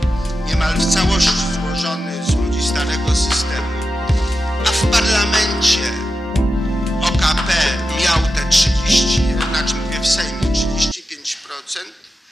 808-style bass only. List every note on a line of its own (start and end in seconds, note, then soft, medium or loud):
0.03 0.51 D1 loud
0.53 1.02 D1 loud
1.04 1.57 C1 loud
1.55 1.77 F1 loud
2.29 3.04 C2 loud
3.08 4.05 C2 loud
4.10 4.81 C2 loud
4.83 6.32 C2 loud
6.36 7.11 F1 loud
7.15 7.66 F1 loud
7.65 8.13 C2 loud
8.16 8.65 F1 loud
8.67 9.16 F1 loud
9.17 10.39 F1 loud
10.43 10.91 E1 loud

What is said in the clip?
niemal w całości złożony z ludzi starego systemu, a w parlamencie OKP miał te 30, znaczy mówię w Sejmie 35%,